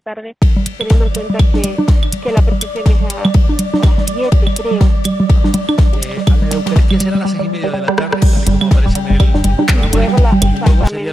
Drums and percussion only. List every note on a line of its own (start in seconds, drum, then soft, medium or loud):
0.42 kick loud
0.42 ride medium
0.56 low conga medium
0.66 closed hi-hat medium
0.66 ride medium
0.81 claves medium
0.90 kick loud
0.90 snare loud
0.90 ride medium
1.14 closed hi-hat medium
1.14 ride medium
1.30 low conga medium
1.39 kick loud
1.39 ride medium
1.39 claves medium
1.54 snare soft
1.54 high conga medium
1.64 closed hi-hat medium
1.64 ride medium
1.64 low conga medium
1.78 high conga medium
1.88 kick loud
1.88 snare loud
1.88 ride medium
2.03 ride soft
2.03 claves medium
2.12 closed hi-hat medium
2.12 ride medium
2.27 snare soft
2.37 kick loud
2.37 ride medium
2.51 low conga medium
2.61 closed hi-hat medium
2.61 ride medium
2.61 claves medium
2.76 ride soft
2.86 kick loud
2.86 snare loud
2.86 ride medium
3.10 closed hi-hat medium
3.10 ride medium
3.25 low conga medium
3.25 claves medium
3.34 kick loud
3.34 ride medium
3.49 high conga medium
3.59 closed hi-hat medium
3.59 ride medium
3.74 snare soft
3.74 high conga medium
3.83 kick loud
3.83 snare loud
3.83 ride medium
3.83 claves medium
3.98 snare soft
3.98 low conga medium
4.07 closed hi-hat medium
4.07 ride medium
4.22 snare soft
4.32 kick loud
4.32 ride medium
4.47 low conga medium
4.47 claves medium
4.56 closed hi-hat medium
4.56 ride medium
4.81 kick loud
4.81 snare loud
4.81 ride medium
5.04 closed hi-hat medium
5.04 ride medium
5.04 claves medium
5.20 low conga medium
5.29 kick loud
5.29 ride medium
5.44 snare medium
5.44 high conga medium
5.54 closed hi-hat medium
5.54 ride medium
5.54 low conga medium
5.69 high conga medium
5.69 claves medium
5.78 kick loud
5.78 snare loud
5.78 ride medium
5.93 ride soft
6.02 closed hi-hat medium
6.02 ride medium
6.18 snare soft
6.27 kick loud
6.27 ride loud
6.27 claves medium
6.42 low conga medium
6.51 snare medium
6.51 closed hi-hat medium
6.51 ride medium
6.66 snare loud
6.66 ride medium
6.76 kick loud
6.76 snare loud
6.76 ride medium
6.90 claves medium
7.00 closed hi-hat medium
7.00 ride medium
7.15 low conga medium
7.88 cross-stick medium
7.98 cross-stick medium
8.12 cross-stick medium
8.22 kick loud
8.22 ride medium
8.22 crash medium
8.37 low conga medium
8.47 closed hi-hat medium
8.47 ride medium
8.61 claves medium
8.71 kick loud
8.71 snare loud
8.71 ride medium
8.95 closed hi-hat medium
8.95 ride medium
9.10 low conga medium
9.20 kick loud
9.20 ride medium
9.20 claves medium
9.34 snare soft
9.34 high conga medium
9.44 closed hi-hat medium
9.44 ride medium
9.44 low conga medium
9.59 high conga medium
9.69 kick loud
9.69 snare loud
9.69 clap loud
9.69 ride medium
9.82 ride soft
9.82 claves medium
9.92 closed hi-hat medium
9.92 ride medium
9.92 high conga medium
10.08 snare soft
10.17 kick loud
10.17 ride medium
10.32 low conga medium
10.42 closed hi-hat medium
10.42 ride medium
10.42 claves medium
10.56 ride soft
10.66 kick loud
10.66 snare loud
10.66 ride medium